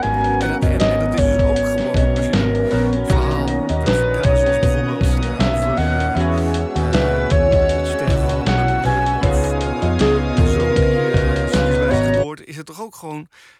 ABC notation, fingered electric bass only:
X:1
M:4/4
L:1/16
Q:"Swing 16ths" 1/4=78
K:C#dor
V:1 name="Fingered electric bass" clef=bass
G,,,3 F,,, G,,,2 G,,,4 B,,,2 G,,,2 A,,,2 | B,,,3 D,, A,,,2 B,,,2 B,,2 B,,,2 B,,,2 D,,2 | E,,3 D,, C,,2 D,,4 C,,2 B,,,2 B,,,2 | C,,3 ^E,, C,,2 D,,2 C,2 C,,2 C,,2 G,,,2 |]